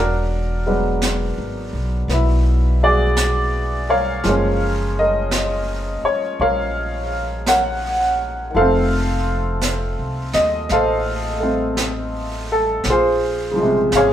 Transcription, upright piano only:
Already playing: D4 F#4 A#4
0.67 F#3 G#3 B3 D4
2.10 B3 E4
2.83 F#4 G#4 D5
3.89 A#4 C#5 F5
4.24 F3 G#3 A#3
4.29 C#4
4.99 A#4 D#5
6.05 C#5
6.41 A#4 C#5 F5
7.48 A#4 C#5 F#5
8.50 D#3 F3
8.56 A3 A4 C5 F5
8.61 C4
10.34 D#5
10.72 A4 C5 F5
11.40 A3 C4
12.52 A4
12.90 F4 G#4 C5
13.51 C#3
13.56 F3 G#3
13.63 C3
13.95 G#4 C#5 F5

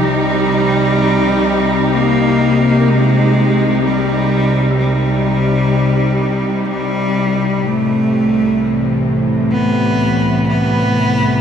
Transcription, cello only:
0.03 G3
1.94 A#3
2.89 G#3
3.84 G3
4.78 G3
6.68 G3
7.66 A3
9.51 B3
10.49 B3

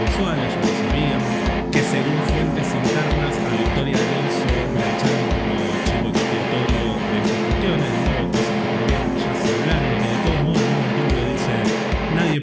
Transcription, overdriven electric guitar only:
0.06 F2 C3 F3 G#3 C4
0.10 F4
0.21 muted overdriven electric guitar stroke
0.34 F3 G#3 C4
0.38 F4
0.62 F2 C3 F3 G#3 C4 F4
0.89 F3 G#3 C4
0.93 F4
1.30 G#3 C4 F4
1.35 F3
1.45 F3 G#3 C4
1.49 F4
1.60 muted overdriven electric guitar stroke
1.73 F2 C3 F3 G#3 C4
1.77 F4
2.01 F3 G#3 C4 F4
2.15 F3 G#3 C4 F4
2.28 F2 C3 F3 G#3 C4 F4
2.42 muted overdriven electric guitar stroke
2.55 F3 G#3 C4
2.59 F4
2.82 F2 C3 F3 G#3 C4
2.87 F4
3.11 F3 G#3 C4 F4
3.52 G#3 C4 F4
3.56 F3
3.65 F3 G#3 C4 F4
3.80 muted overdriven electric guitar stroke
3.92 F2 C3 F3 G#3 C4
3.96 F4
4.20 F3 G#3 C4 F4
4.34 G#3 C4 F4
4.38 F3
4.47 F2 C3 F3 G#3 C4
4.51 F4
4.63 muted overdriven electric guitar stroke
4.76 F3 G#3 C4 F4
5.04 F2 C3 F3 G#3 C4 F4
5.31 F3 G#3 C4
5.36 F4
5.73 F3 G#3 C4 F4
5.86 F3 G#3 C4
5.90 F4
6.01 muted overdriven electric guitar stroke
6.14 F2 C3 F3 G#3 C4 F4
6.41 F3 G#3 C4
6.45 F4
6.55 F3 G#3 C4 F4
6.69 F2 C3 F3 G#3 C4
6.73 F4
6.84 muted overdriven electric guitar stroke
6.97 F3 G#3 C4 F4
7.24 F2 C3 F3 G#3 C4
7.28 F4
7.52 F3 G#3 C4 F4
7.93 F3 G#3 C4 F4
8.07 F3 G#3 C4
8.11 F4
8.21 muted overdriven electric guitar stroke
8.34 F2 C3 F3 G#3 C4 F4
8.61 F3 G#3 C4 F4
8.75 G#3 C4 F4
8.80 F3
8.88 F2 C3 F3 G#3 C4 F4
9.03 muted overdriven electric guitar stroke
9.16 F3 G#3 C4 F4
9.43 F2 C3 F3 G#3 C4
9.48 F4
9.70 F3 G#3 C4
9.74 F4
10.12 F3 G#3 C4 F4
10.26 F3 G#3 C4 F4
10.41 muted overdriven electric guitar stroke
10.53 F2 C3 F3 G#3 C4 F4
10.82 F3 G#3 C4 F4
10.95 G#3 C4 F4
10.99 F3
11.08 F2 C3 F3 G#3 C4
11.12 F4
11.22 muted overdriven electric guitar stroke
11.35 F3 G#3 C4 F4
11.63 F2 C3 F3 G#3 C4 F4
11.91 F3 G#3 C4
11.95 F4
12.32 F4

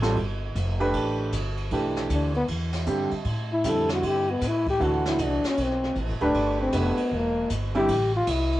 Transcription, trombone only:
2.14 D4
2.37 B3
3.53 E4
3.68 A4
3.92 F#4
4.07 G4
4.31 B3
4.47 E4
4.70 G4
4.85 F#4
5.08 E4
5.24 D4
5.47 C#4
5.62 C4
6.23 D4
6.62 C4
6.77 B3
7.16 A#3
7.77 G4
8.16 F4
8.31 E4

